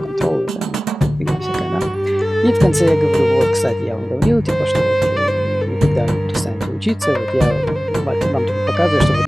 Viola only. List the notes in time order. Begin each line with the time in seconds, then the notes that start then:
0.00 G4
0.07 G4
0.15 G4
0.22 G4
0.29 G4
1.26 F#4
1.40 F#4
1.79 G4
1.87 F#4
1.94 G4
2.21 A4
2.47 A#4
2.74 A4
2.88 A#4
4.48 C5
5.16 D5
5.27 C5
5.61 A4
5.68 A#4
7.01 D5
7.15 C5
7.41 D5
7.51 C5
7.64 A#4
7.76 C5
7.88 A#4
7.98 A4
8.09 A#4
8.21 C5
8.36 A#4
8.48 C5
8.67 D#5
8.75 D5
9.15 D#5